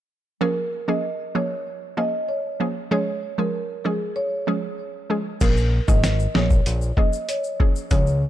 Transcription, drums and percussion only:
5.41 kick, closed hi-hat, crash, shaker
5.57 shaker
5.88 kick, shaker
6.04 snare, closed hi-hat, shaker
6.20 shaker
6.35 snare
6.50 kick, shaker
6.66 closed hi-hat, shaker
6.82 shaker
6.97 kick
7.13 shaker
7.29 closed hi-hat, shaker
7.44 shaker
7.60 kick
7.76 shaker
7.91 kick, closed hi-hat, shaker
8.07 shaker

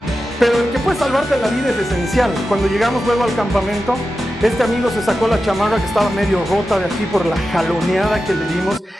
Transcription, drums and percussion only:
0.07 kick, crash
0.31 closed hi-hat
0.53 snare, closed hi-hat, tambourine
0.76 kick, closed hi-hat
0.88 kick, closed hi-hat, tambourine
0.99 closed hi-hat
1.22 closed hi-hat, tambourine
1.33 closed hi-hat
1.44 snare, closed hi-hat, tambourine
1.56 closed hi-hat
1.67 closed hi-hat, tambourine
1.79 closed hi-hat
1.90 kick, closed hi-hat
2.01 closed hi-hat
2.13 kick, closed hi-hat, tambourine
2.35 snare, closed hi-hat, tambourine
2.47 closed hi-hat
2.58 kick, closed hi-hat
2.69 tambourine
2.81 closed hi-hat
2.93 snare
3.04 closed hi-hat, tambourine
3.27 snare, closed hi-hat, tambourine
3.50 kick, closed hi-hat, tambourine
3.61 closed hi-hat
3.72 closed hi-hat
3.95 closed hi-hat, tambourine
4.18 snare, closed hi-hat, tambourine
4.40 kick, closed hi-hat
4.52 kick, closed hi-hat, tambourine
4.63 closed hi-hat
4.86 closed hi-hat, tambourine
4.98 closed hi-hat
5.08 snare, closed hi-hat, tambourine
5.21 closed hi-hat
5.32 kick, closed hi-hat, tambourine
5.43 closed hi-hat, tambourine
5.54 closed hi-hat
5.65 closed hi-hat
5.77 kick, closed hi-hat, tambourine
6.00 snare, closed hi-hat, tambourine
6.11 closed hi-hat, tambourine
6.23 kick, closed hi-hat, tambourine
6.35 tambourine
6.45 closed hi-hat
6.57 snare, tambourine
6.67 closed hi-hat, tambourine
6.80 tambourine
6.90 snare, closed hi-hat, tambourine
7.13 closed hi-hat
7.25 closed hi-hat, tambourine
7.36 kick, crash
7.58 closed hi-hat, tambourine
7.81 snare, closed hi-hat, tambourine
8.03 kick, closed hi-hat
8.14 kick, closed hi-hat, tambourine
8.25 closed hi-hat
8.48 closed hi-hat, tambourine
8.60 closed hi-hat
8.70 snare, closed hi-hat, tambourine

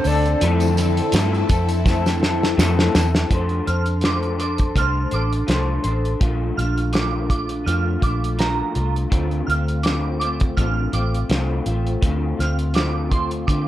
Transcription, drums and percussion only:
0.04 open hi-hat, tambourine
0.26 closed hi-hat
0.41 closed hi-hat
0.60 closed hi-hat, tambourine
0.77 closed hi-hat, tambourine
0.97 closed hi-hat
1.12 snare, closed hi-hat, tambourine
1.34 closed hi-hat
1.49 kick, closed hi-hat, tambourine
1.69 closed hi-hat, tambourine
1.86 kick, snare, tambourine
2.06 snare, tambourine
2.23 snare
2.43 snare
2.59 snare, tambourine
2.79 snare
2.95 snare, tambourine
3.15 snare
3.31 kick, closed hi-hat
3.49 closed hi-hat
3.67 closed hi-hat
3.86 closed hi-hat
4.01 snare, closed hi-hat
4.23 closed hi-hat
4.40 closed hi-hat
4.58 kick, closed hi-hat
4.76 kick, closed hi-hat
5.11 closed hi-hat
5.33 closed hi-hat
5.48 snare, closed hi-hat
5.84 closed hi-hat
6.05 closed hi-hat
6.21 kick, closed hi-hat
6.59 closed hi-hat
6.78 closed hi-hat
6.93 snare, closed hi-hat
7.30 kick, closed hi-hat
7.49 closed hi-hat
7.67 closed hi-hat
8.02 kick, closed hi-hat
8.24 closed hi-hat
8.39 snare, closed hi-hat
8.75 closed hi-hat
8.96 closed hi-hat
9.12 kick, closed hi-hat
9.31 closed hi-hat
9.50 closed hi-hat
9.68 closed hi-hat
9.83 snare, closed hi-hat
10.21 closed hi-hat
10.40 kick, closed hi-hat
10.57 kick, closed hi-hat
10.93 closed hi-hat
11.14 closed hi-hat
11.30 snare, closed hi-hat
11.66 closed hi-hat
11.87 closed hi-hat
12.02 kick, closed hi-hat
12.40 snare, closed hi-hat
12.59 closed hi-hat
12.74 snare, closed hi-hat
13.12 kick, closed hi-hat
13.31 closed hi-hat
13.48 kick, closed hi-hat

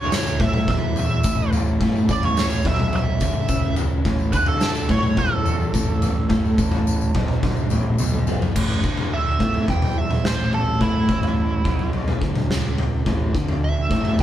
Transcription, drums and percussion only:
0.12 snare, tambourine
0.27 tambourine
0.40 kick, floor tom, mid tom, tambourine
0.54 mid tom
0.68 kick, floor tom, mid tom, tambourine
0.96 floor tom, tambourine
1.11 tambourine
1.23 kick, tambourine
1.53 floor tom, tambourine
1.81 kick, floor tom, tambourine
1.95 tambourine
2.09 kick, tambourine
2.23 floor tom
2.37 snare, tambourine
2.50 tambourine
2.64 kick, floor tom, mid tom, tambourine
2.80 mid tom
2.93 floor tom, mid tom, tambourine
3.20 kick, floor tom, tambourine
3.34 tambourine
3.48 kick, tambourine
3.76 floor tom, tambourine
4.05 kick, floor tom, tambourine
4.19 tambourine
4.33 kick, tambourine
4.46 floor tom
4.61 snare, tambourine
4.75 tambourine
4.89 kick, floor tom, mid tom
5.03 mid tom
5.17 kick, floor tom, mid tom, tambourine
5.46 floor tom, tambourine
5.60 tambourine
5.74 kick, tambourine
6.02 floor tom, tambourine
6.30 kick, floor tom, tambourine
6.45 tambourine
6.58 kick, tambourine
6.72 floor tom, tambourine
6.87 tambourine
7.01 tambourine
7.15 kick, floor tom, mid tom
7.28 mid tom
7.43 kick, floor tom, mid tom, tambourine
7.56 tambourine
7.70 floor tom, tambourine
7.98 high tom, tambourine
8.14 mid tom
8.27 mid tom, tambourine
8.41 floor tom, tambourine
8.56 kick, floor tom, crash
8.84 kick
8.97 floor tom
9.40 kick, floor tom
9.54 floor tom
9.68 kick, floor tom
9.82 floor tom, mid tom
10.11 mid tom
10.25 snare
10.53 floor tom
10.81 kick, floor tom
11.09 kick
11.23 floor tom
11.65 kick, floor tom
11.79 floor tom
11.93 floor tom
12.08 floor tom, mid tom
12.22 kick
12.36 mid tom
12.51 snare
12.78 floor tom
13.06 kick, floor tom
13.35 kick
13.48 floor tom
13.91 kick, floor tom
14.05 floor tom
14.19 kick

